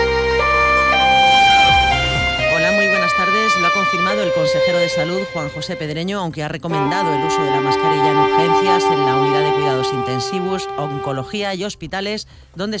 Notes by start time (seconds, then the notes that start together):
Already playing: A#4
0.39 D5
0.92 G5
1.91 F5
2.43 D#5
2.96 D5
4.10 C5
6.71 G3
6.95 D4 G4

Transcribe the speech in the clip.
Hola, muy buenas tardes. Lo ha confirmado el consejero de Salud, Juan José Pedreño, aunque ha recomendado el uso de la mascarilla en urgencias, en la unidad de cuidados intensivos, oncología y hospitales, donde